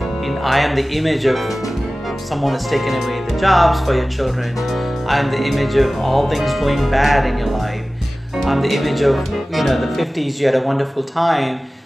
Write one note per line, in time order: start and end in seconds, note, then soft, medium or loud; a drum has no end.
0.00 0.49 F3 soft
0.00 0.49 A3 soft
0.00 0.49 B3 medium
0.00 0.79 B3 medium
0.00 0.79 F4 medium
0.00 0.80 A4 medium
0.00 0.79 C#5 loud
0.00 0.49 E5 medium
0.09 0.89 C#2 medium
0.51 0.70 A4 medium
0.51 0.70 B4 medium
0.51 0.70 C#5 medium
0.51 0.70 F5 medium
0.51 closed hi-hat medium
0.79 open hi-hat soft
0.93 1.72 A1 medium
0.93 kick soft
0.93 open hi-hat soft
1.23 1.74 F3 medium
1.23 1.74 B3 medium
1.23 1.74 E4 medium
1.23 1.74 A4 medium
1.34 1.53 A4 medium
1.34 1.53 B4 medium
1.34 1.53 C#5 medium
1.34 1.53 G5 medium
1.49 snare medium
1.63 2.15 G#3 medium
1.63 2.16 A#3 medium
1.63 2.16 C#4 medium
1.63 2.16 F4 medium
1.63 snare medium
1.76 2.41 F#1 medium
1.76 2.43 G#3 medium
1.76 2.43 F4 medium
1.76 kick medium
1.76 crash medium
1.80 2.44 C#4 medium
1.80 2.44 A#4 medium
2.03 2.13 F#4 medium
2.03 2.13 G#4 medium
2.03 2.13 A#4 medium
2.03 2.13 F5 medium
2.18 closed hi-hat medium
2.45 2.55 F#4 medium
2.45 2.55 G#4 medium
2.45 2.55 A#4 medium
2.45 2.55 D#5 medium
2.45 muted upright bass stroke soft
2.45 open hi-hat soft
2.60 3.39 A#1 medium
2.60 3.27 A#3 medium
2.60 3.27 F4 medium
2.60 3.27 G#4 medium
2.60 3.27 C5 loud
2.60 kick soft
2.60 open hi-hat soft
2.74 snare soft
2.88 snare soft
3.01 closed hi-hat medium
3.29 3.82 G3 medium
3.29 4.10 G3 medium
3.29 3.82 A#3 medium
3.29 4.10 C4 medium
3.29 3.83 D#4 medium
3.29 4.10 D#4 medium
3.29 4.10 A#4 medium
3.29 3.82 D5 medium
3.29 kick medium
3.29 ride medium
3.42 4.22 C2 medium
3.85 4.04 G4 medium
3.85 4.04 A#4 medium
3.85 4.04 C5 medium
3.85 4.04 D#5 medium
3.85 closed hi-hat medium
4.13 open hi-hat soft
4.27 5.06 B1 medium
4.27 kick soft
4.27 open hi-hat soft
4.41 snare soft
4.55 5.06 A3 medium
4.55 5.06 D#4 medium
4.55 5.06 F#4 medium
4.55 5.06 B4 medium
4.55 snare soft
4.68 5.10 F#3 soft
4.68 5.10 A3 soft
4.68 5.10 C#4 soft
4.68 5.10 D#4 medium
4.68 5.10 A4 medium
4.68 5.10 B4 medium
4.68 5.10 C#5 medium
4.68 5.10 D#5 loud
4.68 closed hi-hat medium
4.96 open hi-hat soft
5.10 5.48 A#1 medium
5.10 5.93 G#3 medium
5.10 5.93 C#4 medium
5.10 5.93 F4 medium
5.10 5.93 C5 medium
5.10 kick soft
5.10 open hi-hat soft
5.38 5.50 G#3 medium
5.38 5.50 C4 soft
5.38 5.51 C#4 soft
5.38 5.51 D#4 medium
5.51 5.90 G#1 medium
5.51 6.15 C#4 medium
5.51 6.15 G#4 medium
5.51 6.15 C5 medium
5.51 6.15 D#5 medium
5.51 snare soft
5.51 closed hi-hat medium
5.79 kick medium
5.79 open hi-hat soft
5.93 6.58 F1 medium
5.93 6.35 G#3 medium
5.93 6.35 F4 medium
5.93 6.35 C5 medium
5.93 6.35 C#5 medium
5.93 kick soft
5.93 open hi-hat soft
6.35 6.62 C#4 medium
6.35 6.62 G#4 medium
6.35 6.61 C5 medium
6.35 6.62 D#5 loud
6.35 closed hi-hat medium
6.61 6.74 F#1 medium
6.61 6.75 G#3 medium
6.61 6.75 B3 soft
6.61 6.76 D#4 soft
6.61 open hi-hat soft
6.65 6.77 G#3 medium
6.65 6.77 C#4 medium
6.65 6.77 F4 medium
6.65 6.76 G#4 medium
6.65 6.77 C5 medium
6.76 7.55 F1 medium
6.76 7.04 F3 medium
6.76 7.04 B3 medium
6.76 7.04 D#4 medium
6.76 6.95 G#4 medium
6.76 7.04 G#4 medium
6.76 6.95 B4 medium
6.76 6.95 D#5 medium
6.76 6.95 F5 medium
6.76 kick soft
6.76 open hi-hat soft
7.04 7.56 B2 medium
7.04 7.56 D#3 medium
7.04 7.84 F3 medium
7.04 7.84 G#3 medium
7.04 7.57 B3 medium
7.04 7.57 D#4 medium
7.04 7.84 G#4 medium
7.04 snare medium
7.04 ride medium
7.45 7.58 G#3 medium
7.45 7.58 C4 medium
7.45 7.58 D4 medium
7.45 7.58 F4 medium
7.45 open hi-hat soft
7.59 8.39 A#1 medium
7.59 kick soft
7.59 open hi-hat soft
8.01 kick medium
8.01 closed hi-hat medium
8.01 crash medium
8.29 8.69 F#3 medium
8.29 8.69 A#3 medium
8.29 8.69 C#4 medium
8.29 8.69 D#4 medium
8.29 8.69 F#4 medium
8.29 8.69 C#5 medium
8.29 open hi-hat soft
8.42 8.82 D#2 medium
8.42 8.67 F#3 medium
8.42 8.67 A#3 soft
8.42 8.67 C#4 soft
8.42 8.68 D#4 soft
8.42 8.68 F4 medium
8.42 kick soft
8.42 ride medium
8.70 9.10 C#3 medium
8.70 9.10 F#3 medium
8.70 9.11 F#3 medium
8.70 9.10 A#3 medium
8.70 9.11 C#4 medium
8.70 9.11 D#4 medium
8.70 9.11 A#4 medium
8.70 snare medium
8.70 ride medium
8.83 9.24 C#2 medium
8.83 hi-hat pedal medium
9.12 9.19 A#2 medium
9.12 9.19 C#3 medium
9.12 9.21 D#3 medium
9.12 9.19 F#3 medium
9.12 9.21 C#4 medium
9.12 9.21 F#4 medium
9.12 9.21 A#4 medium
9.12 9.21 C#5 medium
9.12 9.21 D#5 medium
9.16 9.21 A#3 medium
9.25 9.66 F2 medium
9.25 9.40 G#3 medium
9.25 kick soft
9.25 ride medium
9.30 9.42 F3 medium
9.30 9.41 A#3 medium
9.30 9.41 C#4 medium
9.30 9.41 G#4 medium
9.53 9.93 C#3 medium
9.53 9.93 F#3 medium
9.53 9.94 F#3 medium
9.53 9.93 A#3 medium
9.53 9.94 C#4 medium
9.53 9.94 D#4 medium
9.53 9.63 F#4 loud
9.53 9.63 A#4 medium
9.53 9.94 A#4 medium
9.53 9.63 C#5 medium
9.53 9.62 D#5 loud
9.67 10.04 D#2 medium
9.67 kick soft
9.67 hi-hat pedal soft
9.67 ride medium
9.94 10.04 D#3 medium
9.94 10.04 F#3 medium
9.94 10.04 A3 medium
9.94 10.04 B3 loud
9.94 10.04 D#4 medium
9.94 10.04 F#4 medium
9.94 10.04 B4 loud
9.94 ride soft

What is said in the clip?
in I am the image of someone has taken away the jobs for your children. I'm the image of all things going bad in your life. I'm the image of, you know, the 50s, you had a wonderful time